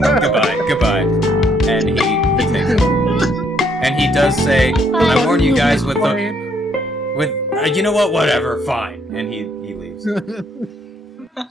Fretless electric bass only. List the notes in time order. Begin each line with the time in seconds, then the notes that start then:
Already playing: D2
0.29 muted fretless electric bass stroke
0.68 muted fretless electric bass stroke
0.83 A1
1.23 G1
1.86 E1
2.25 G1
2.41 F#1
2.80 B1
3.43 muted fretless electric bass stroke
3.83 muted fretless electric bass stroke
3.99 C2
4.38 F1
5.01 F1
5.40 A1
5.57 A#1